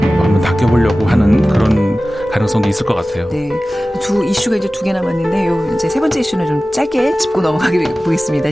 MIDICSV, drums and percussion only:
0, 0, Header, 1, 2, 480
1, 0, Start_track
1, 0, Tempo, 434783
1, 28, Time_signature, 4, 2, 24, 8
1, 9343, End_track
2, 0, Start_track
2, 0, Title_t, "Cajon"
2, 27, Note_on_c, 9, 36, 112
2, 138, Note_off_c, 9, 36, 0
2, 267, Note_on_c, 9, 36, 102
2, 378, Note_off_c, 9, 36, 0
2, 507, Note_on_c, 9, 38, 49
2, 567, Note_off_c, 9, 38, 0
2, 567, Note_on_c, 9, 38, 43
2, 628, Note_off_c, 9, 38, 0
2, 628, Note_on_c, 9, 38, 34
2, 688, Note_off_c, 9, 38, 0
2, 688, Note_on_c, 9, 38, 29
2, 748, Note_on_c, 9, 36, 92
2, 798, Note_off_c, 9, 38, 0
2, 858, Note_off_c, 9, 36, 0
2, 989, Note_on_c, 9, 38, 111
2, 997, Note_off_c, 9, 38, 0
2, 997, Note_on_c, 9, 38, 88
2, 1068, Note_off_c, 9, 38, 0
2, 1068, Note_on_c, 9, 38, 30
2, 1108, Note_off_c, 9, 38, 0
2, 1108, Note_on_c, 9, 38, 76
2, 1147, Note_off_c, 9, 38, 0
2, 1147, Note_on_c, 9, 38, 30
2, 1227, Note_on_c, 9, 36, 103
2, 1258, Note_off_c, 9, 38, 0
2, 1337, Note_off_c, 9, 36, 0
2, 1467, Note_on_c, 9, 38, 64
2, 1527, Note_off_c, 9, 38, 0
2, 1527, Note_on_c, 9, 38, 61
2, 1587, Note_off_c, 9, 38, 0
2, 1587, Note_on_c, 9, 38, 81
2, 1647, Note_off_c, 9, 38, 0
2, 1647, Note_on_c, 9, 38, 76
2, 1707, Note_off_c, 9, 38, 0
2, 1707, Note_on_c, 9, 38, 96
2, 1767, Note_off_c, 9, 38, 0
2, 1767, Note_on_c, 9, 38, 89
2, 1827, Note_off_c, 9, 38, 0
2, 1827, Note_on_c, 9, 38, 115
2, 1887, Note_off_c, 9, 38, 0
2, 1887, Note_on_c, 9, 38, 101
2, 1997, Note_off_c, 9, 38, 0
2, 2187, Note_on_c, 9, 38, 41
2, 2298, Note_off_c, 9, 38, 0
2, 2427, Note_on_c, 9, 38, 29
2, 2507, Note_off_c, 9, 38, 0
2, 2507, Note_on_c, 9, 38, 38
2, 2588, Note_off_c, 9, 38, 0
2, 2588, Note_on_c, 9, 38, 48
2, 2668, Note_off_c, 9, 38, 0
2, 2668, Note_on_c, 9, 38, 44
2, 2728, Note_off_c, 9, 38, 0
2, 2728, Note_on_c, 9, 38, 37
2, 2788, Note_off_c, 9, 38, 0
2, 2788, Note_on_c, 9, 38, 31
2, 2848, Note_off_c, 9, 38, 0
2, 2848, Note_on_c, 9, 38, 25
2, 2908, Note_off_c, 9, 38, 0
2, 2908, Note_on_c, 9, 38, 107
2, 2917, Note_off_c, 9, 38, 0
2, 2917, Note_on_c, 9, 38, 86
2, 3027, Note_off_c, 9, 38, 0
2, 3147, Note_on_c, 9, 38, 49
2, 3258, Note_off_c, 9, 38, 0
2, 3387, Note_on_c, 9, 38, 44
2, 3497, Note_off_c, 9, 38, 0
2, 3627, Note_on_c, 9, 38, 46
2, 3737, Note_off_c, 9, 38, 0
2, 3867, Note_on_c, 9, 38, 46
2, 3977, Note_off_c, 9, 38, 0
2, 4107, Note_on_c, 9, 38, 40
2, 4217, Note_off_c, 9, 38, 0
2, 4347, Note_on_c, 9, 38, 28
2, 4458, Note_off_c, 9, 38, 0
2, 4467, Note_on_c, 9, 38, 47
2, 4577, Note_off_c, 9, 38, 0
2, 4587, Note_on_c, 9, 38, 43
2, 4697, Note_off_c, 9, 38, 0
2, 4827, Note_on_c, 9, 38, 107
2, 4836, Note_off_c, 9, 38, 0
2, 4836, Note_on_c, 9, 38, 89
2, 4946, Note_off_c, 9, 38, 0
2, 5067, Note_on_c, 9, 38, 27
2, 5127, Note_off_c, 9, 38, 0
2, 5127, Note_on_c, 9, 38, 36
2, 5187, Note_off_c, 9, 38, 0
2, 5187, Note_on_c, 9, 38, 39
2, 5247, Note_off_c, 9, 38, 0
2, 5247, Note_on_c, 9, 38, 47
2, 5307, Note_off_c, 9, 38, 0
2, 5307, Note_on_c, 9, 38, 45
2, 5418, Note_off_c, 9, 38, 0
2, 5547, Note_on_c, 9, 38, 28
2, 5658, Note_off_c, 9, 38, 0
2, 5667, Note_on_c, 9, 38, 47
2, 5777, Note_off_c, 9, 38, 0
2, 5787, Note_on_c, 9, 38, 45
2, 5897, Note_off_c, 9, 38, 0
2, 6027, Note_on_c, 9, 38, 41
2, 6137, Note_off_c, 9, 38, 0
2, 6267, Note_on_c, 9, 38, 29
2, 6348, Note_off_c, 9, 38, 0
2, 6348, Note_on_c, 9, 38, 39
2, 6428, Note_off_c, 9, 38, 0
2, 6428, Note_on_c, 9, 38, 46
2, 6508, Note_off_c, 9, 38, 0
2, 6508, Note_on_c, 9, 38, 43
2, 6568, Note_off_c, 9, 38, 0
2, 6568, Note_on_c, 9, 38, 36
2, 6628, Note_off_c, 9, 38, 0
2, 6628, Note_on_c, 9, 38, 31
2, 6688, Note_off_c, 9, 38, 0
2, 6688, Note_on_c, 9, 38, 25
2, 6748, Note_off_c, 9, 38, 0
2, 6748, Note_on_c, 9, 38, 103
2, 6757, Note_off_c, 9, 38, 0
2, 6757, Note_on_c, 9, 38, 86
2, 6867, Note_off_c, 9, 38, 0
2, 6988, Note_on_c, 9, 38, 49
2, 7098, Note_off_c, 9, 38, 0
2, 7228, Note_on_c, 9, 38, 45
2, 7338, Note_off_c, 9, 38, 0
2, 7468, Note_on_c, 9, 38, 46
2, 7578, Note_off_c, 9, 38, 0
2, 7708, Note_on_c, 9, 38, 45
2, 7818, Note_off_c, 9, 38, 0
2, 7948, Note_on_c, 9, 38, 40
2, 8058, Note_off_c, 9, 38, 0
2, 8188, Note_on_c, 9, 38, 48
2, 8248, Note_off_c, 9, 38, 0
2, 8248, Note_on_c, 9, 38, 40
2, 8308, Note_off_c, 9, 38, 0
2, 8308, Note_on_c, 9, 38, 34
2, 8368, Note_off_c, 9, 38, 0
2, 8368, Note_on_c, 9, 38, 28
2, 8428, Note_off_c, 9, 38, 0
2, 8428, Note_on_c, 9, 38, 41
2, 8538, Note_off_c, 9, 38, 0
2, 8669, Note_on_c, 9, 38, 109
2, 8677, Note_off_c, 9, 38, 0
2, 8677, Note_on_c, 9, 38, 86
2, 8748, Note_off_c, 9, 38, 0
2, 8748, Note_on_c, 9, 38, 29
2, 8788, Note_off_c, 9, 38, 0
2, 8788, Note_on_c, 9, 38, 76
2, 8828, Note_off_c, 9, 38, 0
2, 8828, Note_on_c, 9, 38, 29
2, 8908, Note_off_c, 9, 38, 0
2, 8908, Note_on_c, 9, 38, 46
2, 9018, Note_off_c, 9, 38, 0
2, 9147, Note_on_c, 9, 38, 43
2, 9258, Note_off_c, 9, 38, 0
2, 9343, End_track
0, 0, End_of_file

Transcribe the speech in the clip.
음. 한번 낚여보려고 하는 음. 그런 가능성도 있을 것 같아요. 네, 두 이슈가 이제 두개 남았는데 요 이제 세 번째 이슈는 좀 짧게 짚고 넘어가게 보겠습니다.